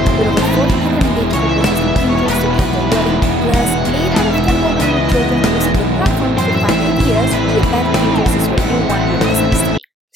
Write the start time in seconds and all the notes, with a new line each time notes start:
Already playing: F#1 A2 E3 A3 E4 C5
0.06 A3 C4 E4, kick, closed hi-hat
0.36 A1 E3 A3 C4 E4, snare, closed hi-hat
0.42 B4
0.68 E2 A3 C4 E4, kick, closed hi-hat
1.01 E1 E3 G#3 B3 E4, kick, closed hi-hat
1.33 C#2 G#3 B3 E4 C#5, closed hi-hat
1.49 E5
1.61 E1 E3 E5, snare, closed hi-hat
1.65 G#3 B3 E4
1.95 E1 G#3 B3 E4, kick, closed hi-hat
2.09 C#5
2.25 E1 E3 G#3 B3 E4 B4, closed hi-hat
2.29 B4
2.59 B1 B3 E4, kick, closed hi-hat
2.63 G#3
2.90 E1 E3 G#3 B3 E4, snare, closed hi-hat
3.22 E1 G#3 B3 E4, kick, closed hi-hat
3.53 E1 E3 G#3 B3 E4 F#5, kick, closed hi-hat
3.85 E1 G#3 B3 E4, closed hi-hat
4.16 E1 E3 G#3 B3 E4 E5, snare, closed hi-hat
4.48 G#3 B3 E4, kick, closed hi-hat
4.80 C#2 E3 G#3 B3 E4 B4 D#5, closed hi-hat
5.12 G#3 B3 E4, kick, closed hi-hat
5.43 E1 E3 G#3 B3 E4, snare, closed hi-hat
5.75 B1 G#3 B3 E4, kick, closed hi-hat
6.06 A1 A2 E3 A3 C4 E4 A4 E5 B5, kick, closed hi-hat
6.37 F#2 C4 E4 C5, closed hi-hat
6.41 A3
6.54 E5
6.69 A1 E3 A3 C4 E4 E5, snare, closed hi-hat
7.00 A1 A3 C4 E4, kick, closed hi-hat
7.17 C5
7.31 A1 A2 E3 A3 B4, closed hi-hat
7.35 C4 E4
7.48 snare
7.63 E2 C4 E4, kick, closed hi-hat
7.67 A3 C4
7.94 A1 E3 A3 C4 E4, snare, closed hi-hat
8.26 A1 C4 E4, kick, closed hi-hat
8.30 A3
8.57 A1 A2 E3 A3 C4 E4 F#5, kick, closed hi-hat
8.89 A1 A3 C4 E4, closed hi-hat
9.20 A1 E3 A3 C4 E4, snare, closed hi-hat
9.24 E5
9.52 A3 C4 E4, kick, closed hi-hat